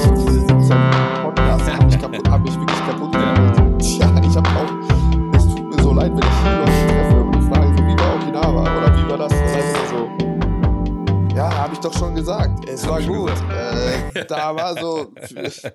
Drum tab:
HH |xxxxxxxxxxxxxxxx|xxxxxxxxxxxxxxxx|xxxxxxxxxxxxxxxx|xxxxxxxxxxxxxxxx|
CP |----x-------x---|----x-------x---|----x-------x---|----x-------x---|
CG |o-ooo-oo--ooo-oo|o-ooo-ooo-ooo-oo|o-ooo-ooo-ooo-oo|o-ooo-ooo-ooo-oo|
BD |o-------o-o-----|o-----o-o-------|o-------o-o-----|o-----o-o-------|